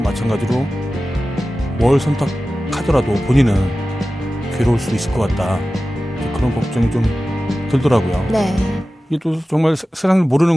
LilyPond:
<<
  \new Staff \with { instrumentName = "Overdriven electric guitar" } { \time 4/4 \key g \minor \tempo 4 = 137 <g d' g' bes'>2 <f a c' f' a'>2 | <g d' g' bes'>2 <d d' f' a'>2 | <g d' g' bes'>2 <f a c' f' a'>2 | <g d' g' bes'>2 <d d' f' a'>2 |
<g d' g' bes'>2 <f a c' f' a'>4. <g, d g bes d' bes'>8 | r1 | }
  \new Staff \with { instrumentName = "Steel-string acoustic guitar" } { \time 4/4 \key g \minor <g, d g bes d' bes'>8 <g bes d' bes'>8 <g bes d' bes'>8 <g bes d' bes'>8 <f g c' f' a'>8 <c' f' a'>8 <g c' f' a'>4 | <g, d g bes d' bes'>8 <g bes d' bes'>8 <g bes d' bes'>8 <g bes d' bes'>8 <d f d' f' a'>8 <d' f' a'>8 <f d' f' a'>4 | <g, d g bes d' bes'>8 <g bes d' bes'>8 <g bes d' bes'>8 <g bes d' bes'>8 <f c' g' a'>8 <c' g' a'>8 <f c' g' a'>4 | <g, d g bes g' bes'>8 <g bes g' bes'>8 <g bes g' bes'>8 <g bes g' bes'>8 <d f d' f' a'>8 <d' f' a'>8 <f d' f' a'>4 |
<g, d g bes d' bes'>8 <g bes d' bes'>8 <g bes d' bes'>8 <g bes d' bes'>8 <f c' f' a'>8 <c' f' a'>8 <f c' f' a'>8 <g, d g bes d' bes'>8 | r1 | }
  \new Staff \with { instrumentName = "Picked electric bass" } { \clef bass \time 4/4 \key g \minor g,,8 g,,8 g,,8 g,,8 f,,8 c,8 a,,8 f,,8 | g,,4 g,,8 e,8 d,8 d,8 d,8 a,,8 | g,,8 g,,8 g,,8 g,,8 f,,8 c,8 a,,8 f,,8 | g,,4 g,,8 g,,8 d,8 d,8 d,8 a,,8 |
g,,8 g,,8 g,,8 e,,8 f,,8 c,8 a,,8 g,,8 | r1 | }
  \new DrumStaff \with { instrumentName = "Drums" } \drummode { \time 4/4 <hh bd>8 hh16 hh16 <hh sn>8 hh16 hh16 hh8 <hh bd>8 <hh sn>8 <hh bd sn>8 | <hh bd>8 hh16 hh16 <hh sn>8 hh8 hh8 <hh bd>16 hh16 <hh sn>8 <hh bd>16 hh16 | <hh bd>8 hh16 hh16 <hh sn>8 hh16 hh16 hh8 <hh bd>8 <hh sn>8 <hh bd sn>8 | <hh bd>8 hh16 hh16 <hh sn>8 hh8 hh8 <hh bd>16 hh16 <hh sn>8 <hh bd>16 hh16 |
<hh bd>8 hh16 hh16 <hh sn>8 hh16 hh16 hh8 <hh bd>8 sn8 <cymc bd>8 | r4 r4 r4 r4 | }
>>